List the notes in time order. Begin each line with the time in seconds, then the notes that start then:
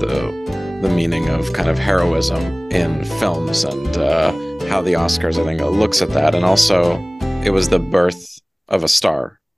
Already playing: A1 E4 B4
0.10 E3 G3 C4 E4 A4
0.15 A4
0.47 G1 D3 F3 B3 D4 G4
0.52 G4
0.84 A1 D3 F3 B3 D4 G4
0.90 B4
1.10 D4 B4
1.23 B1 D3 F3 B3 D4 G4
1.46 G4
1.50 D5
1.60 C2 C3 E3 G3 C4 E4 A4
1.85 E4 C5
1.97 C3 E3 G3 C4 E4 A4 B4
2.35 C3 E3 G3 C4 E4 A4
2.41 A4
2.71 A1 E3 G3 C#4 E4 G4 A4
3.09 E3 G3 C#4 E4 A4 B4
3.33 E4 B4
3.47 E3 G3 C#4 E4 A4
3.70 F4 D5
3.83 D2 D3 F3 C4 D4 A4
4.08 E4 C5
4.22 D3 F3 C4 D4 A4 B4
4.59 D3 F3 C4 D4 A4
4.97 E2 E3 B3 D4 G#4 B4
5.34 E3 B3 D4 G#4 B4
5.58 D4 B4
5.72 E3 B3 D4 G#4 B4
5.96 G4 D5
6.08 A1 E3 G3 C4 E4 A4
6.33 E4 C5
6.47 E3 G3 C4 E4 A4 B4
6.83 E3 G3 C4 E4 A4
7.19 E1 E3 G3 C4 E4 G4 A4
7.58 E3 G3 C4 E4 A4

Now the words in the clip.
the the meaning of kind of heroism in films and uh, how the Oscars, I think, looks at that, and also it was the birth of a star